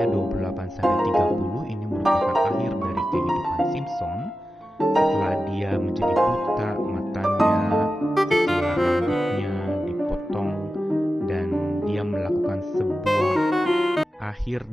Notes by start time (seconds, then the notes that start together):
0.06 A2 G3 C#4
0.82 G#2 F3 C4 C5 F5 G#5 C6
0.99 A#4 A#5
1.14 G#4 D#5 F5 G#5
1.30 G#2 F3 C4
1.90 E3 G3 D4
2.05 D5 G5 A#5 D6
2.21 C5 C6
2.35 A#4 E5 G5 A#5
2.49 A2 G3 C#4
2.81 C#6
2.97 B5
3.12 D3 F3 C4 C6
3.29 A#5
3.44 A5
3.58 D3 F3 C4 F5
4.79 D#3 G3 C#4 A4 A5
4.95 A#4 D#5 G5 A#5
5.26 G4 C#5 D#5 G5
5.71 G#2 F3 C4
6.02 A#4 D#5 F5 A#5
6.16 C5 F5 G#5 C6
6.47 G#4 D#5 F5 G#5
6.78 A2 G3 C4
7.24 D5 D6
7.38 F2 D#3 A3 D#5 A5 C6 D#6
7.71 A4 D#5 F5 A5
8.01 D3 D4
8.16 G4
8.30 F3 F4 A4
8.46 D3 D4 F4
8.62 D4
8.76 F3 C4 F4
9.01 A#3
9.07 D3 B3 D4
9.37 G3 G4
9.67 D4 D5
9.83 F3 F4
9.99 D4 D5
10.30 G3 G4
10.45 D#3 D#4
10.75 G3 G4
10.90 D#3 D#4
11.21 G3 G4
11.51 D3 D4
11.82 G#3 G#4
12.13 D4 D5
12.29 F3 F4
12.43 D4 D5
12.74 F#3 F#4
12.89 D#3 D#4
13.06 C5
13.19 F#3 F#4 C#5
13.35 D#3 D#4 A#4
13.52 F#4
13.66 F#3 F4
13.96 D#3 D#4